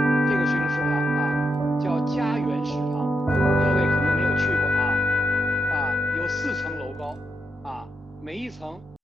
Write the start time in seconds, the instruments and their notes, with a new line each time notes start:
Already playing: grand piano G2 D3 B3 D4 G4, oboe G4
0.05 grand piano B3
0.31 grand piano D3
0.56 grand piano B3
0.81 grand piano D3
1.07 grand piano B3
1.33 grand piano D3
1.60 grand piano D4
1.87 grand piano B3
2.14 grand piano D3
2.42 grand piano B3
2.70 grand piano D3
2.99 grand piano B3
3.27 grand piano G1, oboe B4
3.32 grand piano D2
3.36 grand piano G3
3.41 grand piano B3
3.45 grand piano D4
3.49 grand piano G4